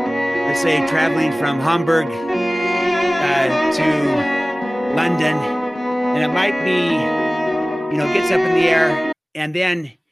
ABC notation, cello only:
X:1
M:4/4
L:1/16
Q:"Swing 16ths" 1/4=105
K:Ebm
V:1 name="Cello"
D12- D2 z3/2 G/2 | F8 E2 E2 D4 | C8 C4 D4 | E6 z2 F2 G2 F2 E2 |]